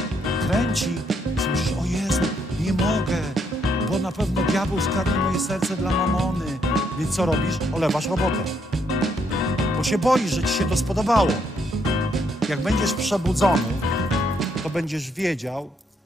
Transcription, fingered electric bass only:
0.12 0.23 F#1 medium
0.25 0.39 F#1 medium
0.41 0.52 G1 medium
0.53 0.78 G#1 loud
0.97 muted fingered electric bass stroke soft
1.26 1.36 G#1 medium
1.54 1.65 D#2 medium
1.67 1.91 B1 medium
2.10 2.21 C2 medium
2.51 2.65 G#1 medium
2.67 2.78 G1 medium
2.79 3.04 G#1 medium
3.08 3.22 G#1 loud
3.52 muted fingered electric bass stroke soft
3.64 3.78 C2 medium
4.21 4.46 B1 medium
4.65 4.76 G#1 medium
4.78 4.92 E1 medium
4.93 5.04 F1 medium
5.07 5.31 F#1 loud
5.51 muted fingered electric bass stroke soft
5.79 5.90 F#1 medium
6.07 6.18 C#2 medium
6.20 6.44 G#1 loud
6.63 6.74 B1 medium
7.05 7.18 F#1 medium
7.20 7.31 G1 medium
7.33 7.57 G#1 medium
7.61 7.75 G#1 medium
8.05 muted fingered electric bass stroke medium
8.17 8.31 C2 medium
8.73 8.98 G#1 medium
9.18 9.29 F#1 medium
9.31 9.45 F#1 medium
9.47 9.57 G1 medium
9.59 9.84 G#1 loud
10.03 muted fingered electric bass stroke soft
10.32 10.42 G#1 medium
10.60 10.71 D#2 medium
10.73 10.97 B1 medium
11.16 11.27 C2 medium
11.57 11.71 G#1 medium
11.73 11.84 G1 medium
11.86 12.10 G#1 medium
12.14 12.27 G#1 medium
12.58 muted fingered electric bass stroke medium
12.70 12.84 C2 loud
13.26 13.51 B1 loud
13.71 13.81 G#1 medium
13.83 13.97 E1 medium
13.99 14.10 F1 medium
14.12 14.36 F#1 loud
14.56 muted fingered electric bass stroke soft

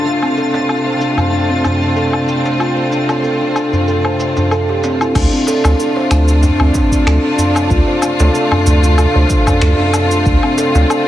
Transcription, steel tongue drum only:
0.06 0.15 D4 medium
0.23 0.36 C4 medium
0.38 0.53 A4 medium
0.54 0.67 D4 medium
0.69 0.85 A4 medium
0.86 0.94 C5 medium
1.01 1.16 D4 medium
1.18 1.31 D4 medium
1.33 1.42 D4 loud
1.50 1.63 C4 medium
1.65 1.74 D4 medium
1.82 1.95 D4 medium
1.96 2.13 A4 medium
2.13 2.27 D4 medium
2.28 2.43 D4 medium
2.45 2.59 D4 medium
2.60 2.76 F4 medium
2.77 2.90 C5 medium
2.92 3.02 D4 medium
3.09 3.23 A4 medium
3.24 3.40 A4 medium
3.41 3.54 D4 medium
3.56 3.71 D4 medium
3.73 3.87 D4 medium
3.88 4.03 A4 medium
4.05 4.18 C5 medium
4.20 4.36 C5 medium
4.37 4.50 D4 medium
4.52 4.68 A4 loud
4.69 4.82 G4 medium
4.84 5.00 C4 medium
5.01 5.15 E4 medium
5.16 5.25 D4 loud
5.33 5.46 C4 medium
5.48 5.63 A4 loud
5.65 5.78 D4 medium
5.80 5.96 A4 medium
5.97 6.05 C5 medium
6.11 6.27 D4 medium
6.29 6.42 D4 medium
6.43 6.53 D4 loud
6.61 6.74 C4 medium
6.75 6.85 D4 medium
6.92 7.05 D4 medium
7.07 7.23 A4 medium
7.24 7.37 D4 medium
7.39 7.54 D4 medium
7.56 7.70 D4 medium
7.71 7.87 F4 loud
7.88 8.01 C5 medium
8.03 8.12 D4 medium
8.20 8.34 A4 medium
8.35 8.51 A4 medium
8.52 8.65 D4 medium
8.67 8.82 D4 medium
8.84 8.98 D4 medium
8.98 9.14 A4 medium
9.16 9.29 C5 medium
9.30 9.40 D4 medium
9.47 9.61 A4 medium
9.62 9.78 A4 medium
9.79 9.93 D4 medium
9.94 10.10 D4 medium
10.11 10.25 D4 medium
10.26 10.36 D4 loud
10.43 10.56 C4 medium
10.58 10.73 A4 loud
10.75 10.88 D4 medium
10.90 11.06 A4 medium

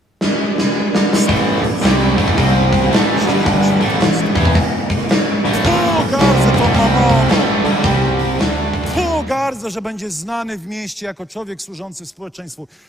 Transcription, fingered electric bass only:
1.29 1.61 A1 medium
1.64 muted fingered electric bass stroke soft
1.82 2.15 C2 medium
2.18 2.36 A1 medium
2.38 2.88 C2 medium
2.92 3.24 A1 medium
3.26 3.77 G1 medium
3.81 4.00 A1 medium
4.02 4.34 A1 medium
4.36 4.54 E2 medium
5.45 5.63 A1 medium
5.65 5.97 A1 medium
5.99 muted fingered electric bass stroke soft
6.19 6.52 C2 loud
6.54 6.73 A1 medium
6.74 7.25 C2 medium
7.29 7.61 A1 medium
7.64 7.83 G1 medium
7.84 8.35 C2 medium
8.39 8.90 D2 medium
8.94 9.25 D#2 medium
9.28 9.46 A1 medium
9.48 9.96 C2 medium

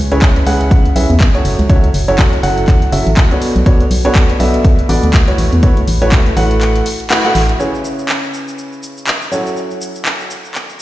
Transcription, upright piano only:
0.12 0.44 C#3 medium
0.12 0.44 C#4 medium
0.12 0.44 E4 medium
0.12 0.44 G#4 medium
0.12 0.44 B4 medium
0.12 0.44 C#5 loud
0.46 0.93 C#3 medium
0.46 0.93 C#4 medium
0.46 0.93 E4 medium
0.46 0.93 G#4 medium
0.46 0.93 B4 medium
0.46 0.93 F#5 loud
0.96 1.12 C#3 medium
0.96 1.12 C#4 medium
0.96 1.12 E4 medium
0.96 1.12 G#4 medium
0.96 1.12 B4 medium
0.96 1.12 E5 medium
1.35 1.67 F#3 medium
1.35 1.67 C#4 medium
1.35 1.67 E4 medium
1.35 1.67 F#4 medium
1.35 1.67 A4 medium
1.35 1.67 C#5 medium
1.69 1.86 F#3 medium
1.69 1.86 C#4 medium
1.69 1.86 E4 medium
1.69 1.86 F#4 medium
1.69 1.86 A4 medium
1.69 1.86 C#5 loud
2.08 2.41 F#3 medium
2.08 2.41 C#4 medium
2.08 2.41 E4 medium
2.08 2.41 F#4 medium
2.08 2.41 A4 medium
2.08 2.41 C#5 loud
2.43 2.90 F#3 medium
2.43 2.90 C#4 medium
2.43 2.90 E4 medium
2.43 2.90 F#4 medium
2.43 2.90 A4 medium
2.43 2.90 F#5 loud
2.92 3.09 F#3 medium
2.92 3.09 C#4 medium
2.92 3.09 E4 medium
2.92 3.09 F#4 medium
2.92 3.09 A4 medium
2.92 3.09 E5 medium
3.31 3.64 B2 medium
3.31 3.64 D4 medium
3.31 3.64 F#4 medium
3.31 3.64 A4 medium
3.31 3.64 B4 medium
3.31 3.64 C#5 medium
3.66 3.83 B2 medium
3.66 3.83 D4 medium
3.66 3.83 F#4 medium
3.66 3.83 A4 medium
3.66 3.83 B4 medium
3.66 3.83 C#5 loud
4.05 4.37 B2 medium
4.05 4.37 D4 medium
4.05 4.37 F#4 medium
4.05 4.37 A4 medium
4.05 4.37 B4 medium
4.05 4.37 C#5 loud
4.40 4.87 B2 medium
4.40 4.87 D4 medium
4.40 4.87 F#4 medium
4.40 4.87 A4 medium
4.40 4.87 B4 medium
4.40 4.87 E5 loud
4.89 5.06 B2 medium
4.89 5.06 D4 medium
4.89 5.06 F#4 medium
4.89 5.06 A4 medium
4.89 5.06 B4 medium
4.89 5.06 D5 medium
5.28 5.60 A3 medium
5.28 5.60 E4 medium
5.28 5.60 F#4 medium
5.28 5.60 A4 medium
5.28 5.60 B4 medium
5.28 5.60 C#5 medium
5.63 5.79 A3 medium
5.63 5.80 E4 medium
5.63 5.79 F#4 medium
5.63 5.79 A4 medium
5.63 5.80 B4 medium
5.63 5.80 C#5 loud
6.02 6.34 A3 medium
6.02 6.34 E4 medium
6.02 6.34 F#4 medium
6.02 6.34 A4 medium
6.02 6.34 B4 medium
6.02 6.34 C#5 loud
6.37 6.83 A3 medium
6.37 6.83 E4 medium
6.37 6.83 F#4 medium
6.37 6.83 A4 medium
6.37 6.83 B4 medium
6.37 6.83 F#5 loud
7.10 7.21 A3 loud
7.10 7.21 E4 medium
7.10 7.21 F#4 medium
7.10 7.21 A4 medium
7.10 7.21 B4 medium
7.10 7.21 F#5 loud
7.25 7.38 A3 loud
7.25 7.38 E4 medium
7.25 7.38 F#4 medium
7.25 7.38 A4 medium
7.25 7.38 B4 medium
7.25 7.38 F#5 loud
7.60 9.29 C#3 medium
7.60 9.29 C#4 medium
7.60 9.29 E4 medium
7.60 9.29 G#4 medium
7.60 9.29 B4 medium
7.60 9.29 C#5 medium
9.32 10.81 F#3 medium
9.32 10.81 C#4 medium
9.32 10.81 E4 medium
9.32 10.81 F#4 medium
9.32 10.81 A4 medium
9.32 10.81 C#5 medium

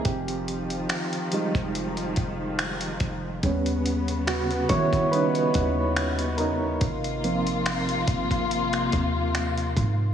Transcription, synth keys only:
0.05 0.87 C4 medium
0.05 0.86 G4 medium
1.33 1.90 G3 medium
1.33 1.90 G#3 soft
1.33 1.90 D#4 medium
3.44 5.12 G3 medium
3.44 4.28 B3 soft
3.44 5.12 C#4 medium
4.27 4.68 B3 medium
4.27 4.67 F#4 medium
4.69 5.10 E4 medium
4.69 5.13 C#5 medium
5.11 5.51 G3 soft
5.11 5.51 B3 soft
5.11 5.51 C#4 soft
5.11 6.36 D#4 medium
5.11 6.42 B4 loud
6.37 8.89 D#4 medium
6.37 8.88 A#4 medium
7.24 10.13 F3 medium
7.24 10.13 A#3 soft
7.24 10.13 C4 medium

